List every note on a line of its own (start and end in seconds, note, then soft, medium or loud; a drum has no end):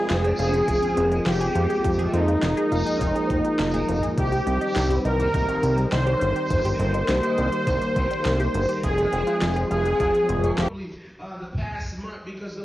0.00 4.13 F3 medium
0.00 4.13 G#3 medium
0.00 1.82 C4 medium
0.00 0.27 G#4 loud
0.10 0.33 F1 loud
0.10 0.16 F4 medium
0.10 snare loud
0.10 closed hi-hat medium
0.24 0.31 G#4 loud
0.24 closed hi-hat soft
0.39 0.62 F1 medium
0.39 1.15 G#4 loud
0.39 0.49 F5 medium
0.39 closed hi-hat soft
0.53 0.64 G#4 medium
0.53 closed hi-hat soft
0.68 0.80 F1 medium
0.68 0.82 F4 medium
0.68 kick loud
0.68 closed hi-hat medium
0.83 0.93 G#4 medium
0.83 closed hi-hat soft
0.97 1.20 F1 medium
0.97 1.07 C4 medium
0.97 closed hi-hat medium
1.12 1.18 G#3 medium
1.12 closed hi-hat soft
1.26 1.49 F1 loud
1.26 1.37 F3 loud
1.26 2.02 G4 loud
1.26 snare loud
1.26 closed hi-hat medium
1.41 1.47 G#4 loud
1.41 closed hi-hat soft
1.55 1.67 F2 medium
1.55 1.66 F3 medium
1.55 closed hi-hat medium
1.70 1.80 G#4 medium
1.70 closed hi-hat soft
1.84 2.08 F2 medium
1.84 1.95 F3 medium
1.84 4.15 A#3 medium
1.84 kick loud
1.84 closed hi-hat medium
1.99 2.13 G#4 loud
1.99 closed hi-hat soft
2.13 2.37 F2 loud
2.13 2.24 C4 medium
2.13 4.06 D#4 loud
2.13 closed hi-hat medium
2.28 2.39 F4 medium
2.28 closed hi-hat soft
2.43 2.54 F1 loud
2.43 2.49 F4 medium
2.43 snare loud
2.43 closed hi-hat medium
2.57 2.63 G#4 loud
2.57 closed hi-hat soft
2.72 2.84 F1 medium
2.72 2.82 F5 medium
2.72 closed hi-hat soft
2.86 2.97 G#4 medium
2.86 closed hi-hat soft
3.01 3.13 F1 loud
3.01 3.15 F4 medium
3.01 kick loud
3.01 closed hi-hat medium
3.15 3.26 G#4 medium
3.15 closed hi-hat soft
3.30 3.42 F1 medium
3.30 3.40 C4 medium
3.30 kick loud
3.30 closed hi-hat medium
3.45 3.51 G#3 medium
3.45 closed hi-hat soft
3.59 3.82 F1 medium
3.59 3.70 F3 loud
3.59 snare loud
3.59 closed hi-hat medium
3.74 3.80 G#4 loud
3.74 closed hi-hat soft
3.88 4.00 F1 loud
3.88 3.99 F3 medium
3.88 closed hi-hat medium
4.03 4.13 G#4 medium
4.03 closed hi-hat soft
4.17 4.41 C2 loud
4.17 4.28 D#3 medium
4.17 8.79 D#3 medium
4.17 8.80 G3 medium
4.17 6.48 C4 medium
4.17 4.93 G4 loud
4.17 kick loud
4.17 closed hi-hat medium
4.32 4.46 G4 loud
4.32 closed hi-hat soft
4.47 4.58 C2 medium
4.47 4.57 C4 medium
4.47 closed hi-hat medium
4.61 4.72 D#4 medium
4.61 closed hi-hat soft
4.76 4.99 C2 loud
4.76 4.82 D#4 medium
4.76 snare loud
4.76 closed hi-hat medium
4.90 4.97 G4 loud
4.90 closed hi-hat soft
5.05 5.28 C2 loud
5.05 5.81 A#4 loud
5.05 5.15 D#5 medium
5.05 closed hi-hat soft
5.19 5.30 G4 medium
5.19 closed hi-hat soft
5.34 5.46 C2 medium
5.34 5.48 D#4 medium
5.34 kick loud
5.34 closed hi-hat medium
5.49 5.59 G4 medium
5.49 closed hi-hat soft
5.63 5.86 C2 medium
5.63 5.74 C4 medium
5.63 closed hi-hat medium
5.78 5.84 G3 medium
5.78 closed hi-hat soft
5.92 6.16 C2 loud
5.92 6.03 D#3 loud
5.92 6.68 C5 medium
5.92 snare loud
5.92 closed hi-hat medium
6.07 6.13 G4 loud
6.07 closed hi-hat soft
6.21 6.33 G1 medium
6.21 6.32 D#3 medium
6.21 closed hi-hat medium
6.36 6.46 G4 medium
6.36 closed hi-hat soft
6.50 6.74 G1 medium
6.50 6.61 D#3 medium
6.50 8.81 A#3 medium
6.50 kick loud
6.50 closed hi-hat medium
6.65 6.79 G4 loud
6.65 closed hi-hat soft
6.80 7.03 G1 loud
6.80 6.90 C4 medium
6.80 8.72 C5 loud
6.80 closed hi-hat medium
6.94 7.05 D#4 medium
6.94 closed hi-hat soft
7.09 7.20 C2 medium
7.09 7.15 D#4 medium
7.09 snare loud
7.09 closed hi-hat medium
7.23 7.30 G4 loud
7.23 closed hi-hat soft
7.38 7.50 C2 medium
7.38 7.48 D#5 medium
7.38 closed hi-hat soft
7.52 7.63 G4 medium
7.52 closed hi-hat soft
7.67 7.79 C2 loud
7.67 7.81 D#4 medium
7.67 kick loud
7.67 closed hi-hat medium
7.82 7.92 G4 medium
7.82 closed hi-hat soft
7.96 8.08 C2 medium
7.96 8.07 C4 medium
7.96 kick loud
7.96 closed hi-hat medium
8.11 8.17 G3 medium
8.11 closed hi-hat soft
8.25 8.49 C2 medium
8.25 8.36 D#3 loud
8.25 snare loud
8.25 closed hi-hat medium
8.40 8.46 G4 loud
8.40 closed hi-hat soft
8.54 8.66 G1 medium
8.54 8.65 D#3 medium
8.54 closed hi-hat medium
8.69 8.79 G4 medium
8.69 closed hi-hat soft
8.83 9.07 F1 loud
8.83 8.94 F3 medium
8.83 10.69 F3 medium
8.83 10.69 G#3 medium
8.83 10.69 C4 medium
8.83 9.59 G#4 loud
8.83 kick loud
8.83 closed hi-hat medium
8.98 9.12 G#4 loud
8.98 closed hi-hat soft
9.13 9.24 F1 medium
9.13 9.23 C4 medium
9.13 closed hi-hat medium
9.27 9.38 F4 medium
9.27 closed hi-hat soft
9.42 9.65 F1 loud
9.42 9.48 F4 medium
9.42 snare loud
9.42 closed hi-hat medium
9.56 9.63 G#4 loud
9.56 closed hi-hat soft
9.71 9.94 F1 medium
9.71 10.47 G#4 loud
9.71 9.81 F5 medium
9.71 closed hi-hat soft
9.85 9.96 G#4 medium
9.85 closed hi-hat soft
10.00 10.12 F1 medium
10.00 10.14 F4 medium
10.00 kick loud
10.00 closed hi-hat medium
10.15 10.25 G#4 medium
10.15 closed hi-hat soft
10.29 10.52 F1 medium
10.29 10.40 C4 medium
10.29 closed hi-hat medium
10.44 10.50 G#3 medium
10.44 closed hi-hat soft
10.58 10.69 F1 medium
10.58 10.69 F3 loud
10.58 10.69 G4 medium
10.58 snare loud
10.58 closed hi-hat medium